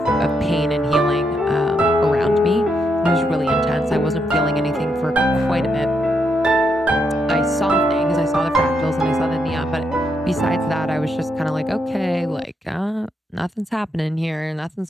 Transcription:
0.00 0.12 C2 medium
0.00 0.12 A3 soft
0.00 0.12 C4 soft
0.00 0.10 E4 medium
0.00 0.12 E4 soft
0.00 0.12 A4 medium
0.00 0.12 C5 medium
0.00 0.12 A5 medium
0.00 0.12 C6 medium
0.05 1.77 D2 medium
0.05 0.90 B4 medium
0.05 0.93 B5 medium
0.11 0.99 D4 medium
0.50 1.21 A3 soft
0.93 1.65 F4 soft
0.93 1.77 D5 medium
0.93 1.81 D6 medium
0.98 1.42 F4 medium
1.37 1.84 G4 medium
1.37 1.81 A4 soft
1.79 3.45 E2 medium
1.79 2.25 G#4 medium
1.79 3.02 E5 medium
1.79 3.06 E6 medium
2.24 2.91 G#3 soft
2.24 2.69 G#4 medium
2.66 3.33 E4 soft
2.66 3.11 E4 medium
3.05 3.49 G#4 soft
3.05 3.46 F5 medium
3.05 3.48 F6 medium
3.10 3.53 C4 medium
3.47 5.14 D2 medium
3.47 4.28 E5 medium
3.47 4.31 E6 medium
3.51 4.08 B3 medium
3.91 4.58 G#3 soft
4.30 4.78 D4 medium
4.30 5.00 E4 soft
4.30 5.13 F5 medium
4.30 5.17 F6 medium
4.75 5.22 B3 medium
4.75 5.18 G#4 soft
5.16 6.85 C2 medium
5.16 6.42 G5 medium
5.16 6.46 G6 medium
5.20 5.65 C4 medium
5.61 6.30 A3 soft
5.61 6.90 E4 medium
6.03 6.72 E4 soft
6.45 6.89 A4 soft
6.45 6.85 A5 medium
6.45 6.88 A6 medium
6.87 8.53 D2 medium
6.87 7.27 G5 medium
6.87 7.30 G6 medium
6.91 8.59 D4 medium
7.29 7.97 B3 soft
7.29 7.68 F5 medium
7.29 7.71 F6 medium
7.70 8.39 F4 soft
7.70 8.31 E5 medium
7.70 8.34 E6 medium
8.13 8.56 B4 soft
8.34 8.55 D5 soft
8.34 8.56 D6 medium
8.55 9.44 E2 soft
8.55 9.49 C4 medium
8.55 8.98 C5 soft
8.55 9.00 C6 medium
9.00 9.43 C4 soft
9.00 9.43 E4 soft
9.00 9.88 G#4 soft
9.00 9.92 G#5 medium
9.47 10.38 E2 soft
9.47 9.93 B3 soft
9.92 10.37 B3 soft
9.92 10.43 D4 soft
9.92 10.37 E4 soft
9.92 10.37 B4 soft
9.92 10.40 B5 medium
10.36 12.44 A2 soft
10.36 12.44 E3 soft
10.36 12.44 C4 soft
10.36 12.44 E4 soft
10.36 12.44 A5 medium
10.40 12.44 C4 soft
10.40 12.44 A4 soft

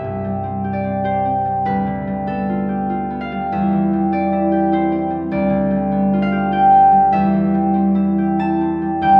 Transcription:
0.00 1.70 C2 soft
0.00 0.63 G4 soft
0.00 1.70 E5 medium
0.04 1.71 G2 soft
0.24 1.44 G3 soft
0.43 0.83 C4 soft
0.64 1.03 G4 soft
0.73 1.26 D5 medium
0.84 1.24 C4 soft
1.04 2.67 G4 soft
1.04 1.69 C5 medium
1.25 1.69 C4 soft
1.45 2.06 G3 soft
1.65 3.53 D2 soft
1.65 3.53 B4 medium
1.87 3.53 D3 soft
2.07 3.31 G3 soft
2.27 3.09 B3 soft
2.27 3.53 A4 medium
2.49 2.88 F4 soft
2.69 4.51 G4 soft
2.90 3.54 F4 soft
3.10 3.54 B3 soft
3.21 3.54 F5 medium
3.32 3.92 G3 soft
3.52 5.36 E2 medium
3.52 5.36 E5 medium
3.73 5.36 E3 soft
3.93 5.09 G3 soft
4.12 4.91 C4 soft
4.12 5.15 D5 medium
4.32 4.71 E4 soft
4.52 6.31 G4 soft
4.72 5.35 E4 soft
4.72 5.36 C5 medium
4.92 5.35 C4 soft
5.10 5.69 G3 soft
5.31 7.15 D2 medium
5.31 7.15 D5 medium
5.50 7.14 D3 soft
5.71 6.90 G3 soft
5.92 6.71 B3 soft
6.13 6.51 F4 soft
6.22 7.16 F5 medium
6.32 8.17 G4 soft
6.52 7.16 F4 soft
6.52 9.01 G5 medium
6.72 7.16 B3 soft
6.92 7.53 G3 soft
7.12 9.06 E2 medium
7.12 9.05 E5 medium
7.33 9.05 E3 soft
7.54 8.81 G3 soft
7.74 8.60 C4 soft
7.95 8.39 E4 soft
8.18 9.19 G4 soft
8.39 9.06 E4 soft
8.39 9.19 A5 medium
8.61 9.05 C4 soft
8.82 9.19 G3 soft
9.02 9.19 D2 medium
9.02 9.19 G5 medium

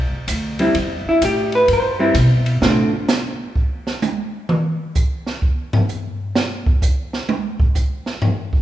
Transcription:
0.00 0.10 C2 medium
0.12 muted upright bass stroke soft
0.28 0.73 D2 medium
0.28 kick soft
0.28 hi-hat pedal medium
0.28 ride medium
0.59 0.74 G3 medium
0.59 0.74 C4 medium
0.59 0.74 E4 medium
0.59 ride soft
0.74 1.04 E2 medium
0.74 kick soft
0.74 ride medium
1.05 1.23 E4 medium
1.05 muted upright bass stroke soft
1.21 1.67 A2 medium
1.21 1.54 G4 medium
1.21 kick soft
1.21 hi-hat pedal medium
1.21 ride medium
1.52 1.69 B4 medium
1.52 ride soft
1.68 2.14 G2 medium
1.68 kick soft
1.68 ride medium
1.73 2.18 C5 medium
1.99 2.14 G3 medium
1.99 2.14 C4 medium
1.99 2.14 E4 medium
2.14 2.60 B2 medium
2.14 kick soft
2.14 hi-hat pedal medium
2.14 ride medium
2.46 ride soft
2.61 2.92 A2 medium
2.61 2.90 D3 soft
2.61 2.90 A3 medium
2.61 2.91 C4 medium
2.61 2.91 F4 soft
2.61 snare medium
3.08 snare medium
3.08 hi-hat pedal medium
3.56 kick medium
3.87 snare soft
4.02 hi-hat pedal medium
4.02 high tom medium
4.49 mid tom medium
4.95 kick medium
4.95 hi-hat pedal medium
5.26 snare soft
5.42 kick medium
5.73 floor tom loud
5.89 hi-hat pedal medium
6.35 snare medium
6.66 kick medium
6.82 kick medium
6.82 hi-hat pedal medium
7.13 snare soft
7.29 high tom medium
7.60 kick medium
7.75 kick medium
7.75 hi-hat pedal medium
8.06 snare soft
8.22 floor tom loud
8.53 kick medium

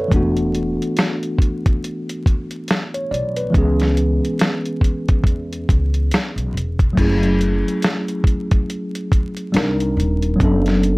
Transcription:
0.00 0.35 A4 medium
0.00 0.13 B4 medium
0.00 0.13 C#5 medium
0.00 0.13 D5 medium
0.00 0.12 E5 medium
0.00 0.13 F#5 medium
0.08 0.75 E1 loud
0.08 3.05 E3 medium
0.08 0.18 G#3 soft
0.08 3.07 B3 medium
0.08 kick loud
0.12 3.08 D4 medium
0.12 3.09 F#4 medium
0.12 closed hi-hat medium
0.16 3.10 A3 medium
0.37 closed hi-hat soft
0.55 closed hi-hat medium
0.82 closed hi-hat soft
0.97 snare loud
0.97 closed hi-hat medium
1.23 closed hi-hat soft
1.38 kick medium
1.38 closed hi-hat medium
1.66 kick medium
1.66 closed hi-hat medium
1.84 closed hi-hat medium
2.09 closed hi-hat medium
2.26 kick medium
2.26 closed hi-hat medium
2.51 closed hi-hat soft
2.68 snare medium
2.68 closed hi-hat medium
2.94 3.11 C#5 medium
2.94 closed hi-hat soft
3.11 3.50 B1 medium
3.11 3.35 D5 medium
3.11 closed hi-hat medium
3.36 3.77 B4 medium
3.36 closed hi-hat soft
3.50 6.91 E3 medium
3.50 6.92 G#3 medium
3.50 6.93 B3 medium
3.50 kick loud
3.55 4.18 C#2 loud
3.55 6.94 C#4 medium
3.55 6.95 G#4 medium
3.55 closed hi-hat medium
3.80 snare soft
3.80 closed hi-hat soft
3.97 closed hi-hat medium
4.25 closed hi-hat soft
4.39 snare loud
4.39 closed hi-hat medium
4.66 closed hi-hat soft
4.81 kick medium
4.81 closed hi-hat medium
5.08 kick medium
5.08 closed hi-hat soft
5.24 5.63 E2 medium
5.24 kick medium
5.24 closed hi-hat medium
5.53 closed hi-hat medium
5.69 6.08 C#2 medium
5.69 kick medium
5.69 closed hi-hat medium
5.94 closed hi-hat soft
6.11 snare medium
6.11 closed hi-hat medium
6.36 6.52 B1 medium
6.36 closed hi-hat soft
6.54 6.93 E1 medium
6.54 closed hi-hat medium
6.79 kick loud
6.79 closed hi-hat soft
6.93 9.48 F#3 medium
6.93 9.49 A3 medium
6.97 7.61 F#1 medium
6.97 9.50 C#4 medium
6.97 9.51 E4 medium
6.97 9.52 G#4 medium
6.97 kick loud
6.97 closed hi-hat medium
6.97 crash medium
7.23 closed hi-hat soft
7.41 closed hi-hat medium
7.68 closed hi-hat soft
7.82 snare loud
7.82 closed hi-hat medium
8.08 closed hi-hat soft
8.24 kick medium
8.24 closed hi-hat medium
8.51 kick medium
8.51 closed hi-hat medium
8.70 closed hi-hat medium
8.95 closed hi-hat medium
9.12 kick medium
9.12 closed hi-hat medium
9.37 closed hi-hat soft
9.52 9.93 C2 medium
9.52 10.39 G3 medium
9.52 10.39 C4 medium
9.52 10.40 D4 medium
9.52 10.40 D#4 medium
9.52 10.41 A#4 medium
9.52 closed hi-hat medium
9.57 snare loud
9.80 closed hi-hat soft
9.97 10.36 D#1 medium
9.97 closed hi-hat medium
10.22 closed hi-hat soft
10.36 10.97 F#3 medium
10.36 10.97 B3 medium
10.40 10.97 F#1 loud
10.40 10.97 C#4 medium
10.40 10.97 D4 medium
10.40 kick loud
10.40 closed hi-hat medium
10.44 10.97 A4 medium
10.66 snare soft
10.66 closed hi-hat soft
10.83 closed hi-hat medium

